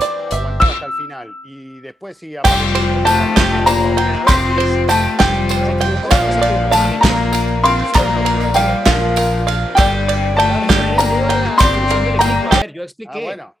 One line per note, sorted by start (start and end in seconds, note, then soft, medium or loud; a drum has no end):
0.00 0.32 E3 soft
0.00 0.64 C4 medium
0.00 0.33 C4 medium
0.00 0.32 D4 medium
0.00 0.63 C5 medium
0.00 0.63 D5 medium
0.00 0.31 E5 medium
0.00 0.64 D6 medium
0.00 closed hi-hat medium
0.04 0.31 G4 medium
0.31 0.58 G1 medium
0.31 0.64 D4 soft
0.31 0.63 G4 soft
0.31 0.63 E5 medium
0.31 closed hi-hat medium
0.35 0.64 C4 soft
0.60 2.10 E6 loud
0.60 kick medium
0.60 crash medium
2.44 3.23 F1 medium
2.44 3.07 F2 medium
2.44 3.07 C3 medium
2.44 3.06 F3 medium
2.44 3.02 G3 medium
2.44 3.07 C4 medium
2.44 3.08 F4 medium
2.44 3.35 G4 medium
2.44 3.08 G5 loud
2.44 kick loud
2.44 clap medium
2.44 crash loud
2.44 tambourine medium
2.48 3.08 G4 medium
2.75 3.65 C5 medium
2.75 ride medium
3.05 3.37 F3 medium
3.05 3.63 A3 loud
3.05 3.37 C4 medium
3.05 3.36 F4 medium
3.05 3.96 G5 medium
3.05 3.69 A5 loud
3.05 clap soft
3.05 ride medium
3.05 tambourine medium
3.10 3.35 G4 medium
3.36 4.15 F1 medium
3.36 3.99 F2 medium
3.36 3.99 C3 medium
3.36 4.00 F3 medium
3.36 3.99 C4 medium
3.36 3.98 F4 medium
3.36 4.26 G4 medium
3.36 3.96 G4 medium
3.36 kick medium
3.36 snare loud
3.36 clap loud
3.36 ride medium
3.66 4.25 A#3 medium
3.66 4.57 C5 medium
3.66 4.30 A#5 loud
3.66 ride medium
3.66 tambourine medium
3.83 tambourine soft
3.97 4.27 F3 soft
3.97 4.27 C4 soft
3.97 4.27 F4 soft
3.97 4.28 G4 medium
3.97 4.88 G5 medium
3.97 ride medium
4.14 clap soft
4.27 5.07 F1 medium
4.27 4.89 F2 medium
4.27 4.89 C3 medium
4.27 4.87 F3 medium
4.27 4.85 C4 medium
4.27 4.88 C4 medium
4.27 4.90 F4 medium
4.27 5.18 G4 medium
4.27 4.90 G4 medium
4.27 4.85 C6 loud
4.27 kick loud
4.27 clap medium
4.27 ride medium
4.27 tambourine loud
4.58 5.49 C5 medium
4.58 ride medium
4.88 5.20 F3 medium
4.88 5.18 A3 medium
4.88 5.19 C4 medium
4.88 5.19 F4 medium
4.88 5.79 G5 medium
4.88 5.18 A5 medium
4.88 clap soft
4.88 ride medium
4.88 tambourine medium
4.92 5.18 G4 medium
5.19 5.98 F1 medium
5.19 5.83 F2 medium
5.19 5.82 C3 medium
5.19 5.84 F3 medium
5.19 5.85 G3 medium
5.19 5.82 C4 medium
5.19 5.82 F4 medium
5.19 5.80 G4 medium
5.19 6.12 G4 medium
5.19 5.84 G5 loud
5.19 kick medium
5.19 snare loud
5.19 clap medium
5.19 ride medium
5.49 6.12 C5 medium
5.49 ride medium
5.49 tambourine medium
5.81 6.11 F3 soft
5.81 6.13 C4 medium
5.81 6.13 F4 soft
5.81 6.12 G4 medium
5.81 6.12 G5 medium
5.81 ride medium
5.98 clap soft
6.11 6.90 A#1 medium
6.11 6.73 A#2 medium
6.11 6.69 F3 medium
6.11 6.71 F3 medium
6.11 7.05 A#3 medium
6.11 6.74 D4 medium
6.11 7.01 F4 medium
6.11 7.03 A#4 loud
6.11 6.69 F5 loud
6.11 kick loud
6.11 clap medium
6.11 ride medium
6.11 tambourine medium
6.41 7.64 D5 medium
6.41 ride medium
6.71 7.03 F3 medium
6.71 7.01 A3 medium
6.71 7.03 D4 medium
6.71 7.63 F5 medium
6.71 7.04 A5 loud
6.71 clap soft
6.71 ride medium
6.71 tambourine medium
7.01 7.82 A#1 medium
7.01 7.60 A#3 medium
7.01 7.65 D4 medium
7.01 7.94 F4 medium
7.01 7.63 A#4 medium
7.01 7.65 A#5 medium
7.01 kick medium
7.01 snare loud
7.01 clap loud
7.01 ride medium
7.05 7.66 A#2 medium
7.05 7.65 F3 medium
7.05 7.66 A#3 medium
7.32 8.24 A#4 medium
7.32 ride medium
7.32 tambourine medium
7.64 7.95 A#3 soft
7.64 7.93 C4 medium
7.64 7.96 D4 soft
7.64 7.95 A#4 medium
7.64 8.54 F5 medium
7.64 7.92 C6 loud
7.64 ride medium
7.80 clap soft
7.94 8.73 A#1 medium
7.94 8.56 A#2 medium
7.94 8.54 F3 medium
7.94 8.52 A#3 medium
7.94 8.56 A#3 medium
7.94 8.58 D4 medium
7.94 8.85 F4 medium
7.94 8.59 A#4 medium
7.94 8.58 A#5 loud
7.94 kick loud
7.94 clap medium
7.94 ride medium
7.94 tambourine medium
8.25 9.16 A#4 medium
8.25 ride medium
8.41 clap soft
8.41 tambourine soft
8.54 8.86 F3 medium
8.54 8.83 G3 medium
8.54 8.86 A#3 medium
8.54 9.46 F5 medium
8.54 8.84 G5 medium
8.54 ride medium
8.54 tambourine medium
8.58 8.85 D4 medium
8.58 8.85 A#4 medium
8.86 9.64 A#1 medium
8.86 9.48 A#2 medium
8.86 9.51 F3 medium
8.86 9.48 F3 medium
8.86 9.51 A#3 medium
8.86 9.50 D4 medium
8.86 9.78 F4 medium
8.86 9.47 A#4 medium
8.86 9.51 F5 medium
8.86 kick medium
8.86 snare loud
8.86 clap loud
8.86 ride medium
8.86 tambourine soft
9.16 9.78 A#4 medium
9.16 ride medium
9.16 tambourine medium
9.31 tambourine soft
9.47 9.79 D4 soft
9.47 9.78 A#4 soft
9.47 9.78 F5 medium
9.47 ride medium
9.47 tambourine soft
9.51 9.79 A#3 soft
9.75 10.56 G1 medium
9.75 10.39 G2 medium
9.75 10.39 D3 medium
9.75 10.35 G3 medium
9.75 10.37 G3 medium
9.75 10.68 G4 medium
9.75 10.33 G5 medium
9.75 kick loud
9.75 clap loud
9.75 ride medium
9.75 tambourine medium
9.80 10.40 A#3 medium
9.80 10.40 D4 medium
9.80 10.40 G4 medium
10.08 11.30 D5 medium
10.08 ride medium
10.37 10.69 G3 medium
10.37 10.95 A3 medium
10.37 10.67 D4 medium
10.37 11.28 G5 medium
10.37 11.01 A5 loud
10.37 clap soft
10.37 ride medium
10.42 10.67 G4 medium
10.69 11.47 G1 medium
10.69 11.31 G2 medium
10.69 11.31 D3 medium
10.69 11.31 G3 medium
10.69 11.31 D4 medium
10.69 11.29 G4 medium
10.69 11.59 G4 medium
10.69 kick medium
10.69 snare loud
10.69 clap loud
10.69 ride medium
10.98 11.56 A#3 medium
10.98 11.90 A#4 medium
10.98 11.62 A#5 medium
10.98 ride medium
10.98 tambourine loud
11.14 tambourine soft
11.29 11.61 A#3 soft
11.29 11.61 D4 medium
11.29 11.61 G4 soft
11.29 12.19 G5 medium
11.29 ride medium
11.34 11.61 G3 soft
11.46 clap soft
11.58 12.38 G1 medium
11.58 12.22 G2 medium
11.58 12.22 D3 medium
11.58 12.17 C4 medium
11.58 12.50 G4 medium
11.58 12.16 C6 loud
11.58 kick loud
11.58 clap loud
11.58 ride medium
11.58 tambourine loud
11.62 12.19 G3 medium
11.62 12.21 A#3 medium
11.62 12.23 D4 medium
11.62 12.23 G4 medium
11.90 12.62 A#4 medium
11.90 ride medium
12.19 12.52 G3 medium
12.19 12.49 A#3 medium
12.19 12.52 A#3 medium
12.19 12.62 G5 medium
12.19 12.49 A#5 loud
12.19 clap soft
12.19 ride medium
12.19 tambourine loud
12.23 12.51 D4 medium
12.23 12.51 G4 medium
12.50 12.62 G1 medium
12.50 12.62 G2 medium
12.50 12.62 D3 medium
12.50 12.62 G3 medium
12.50 12.62 A#3 medium
12.50 12.62 D4 medium
12.50 12.62 G4 loud
12.50 12.62 G4 medium
12.50 12.62 G5 loud
12.50 kick medium
12.50 snare loud
12.50 clap medium
12.50 ride medium